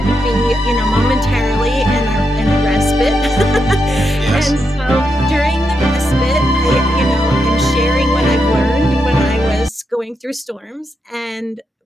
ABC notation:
X:1
M:4/4
L:1/8
Q:1/4=99
K:Gmix
V:1 name="Violin section"
b4 a4 | g4 g z3 | a3 g c'3 b | c'3 b a3 g |]
V:2 name="Violin section"
[Gd]8- | [Gd]8 | [Ed]8- | [Ed]8 |]
V:3 name="Viola section"
[B,D] B, z [B,D] B, [G,B,] [B,D] B, | [B,D] B, z [B,D] B, [G,B,] [B,D] B, | [G,D] [G,C] z [G,D] [G,C] G, [G,D] [G,C] | [G,D] [G,C] z [G,D] [G,C] G, [G,D] [G,C] |]
V:4 name="French horn section"
[D,D]8- | [D,D]8 | [E,D]8- | [E,D]8 |]
V:5 name="Cello section" clef=bass
G,, G,, z G,, G,, G,, G,, G,, | G,, G,, z G,, G,, G,, G,, G,, | C, C, z C, C, C, C, C, | C, C, z C, C, C, C, C, |]
V:6 name="Sub bass" clef=bass
G,,,8- | G,,,8 | C,,8- | C,,8 |]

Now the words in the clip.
be, you know, momentarily in a in a respite. yes. And so during the respite, I, you know, I'm sharing what I've learned when I was going through storms and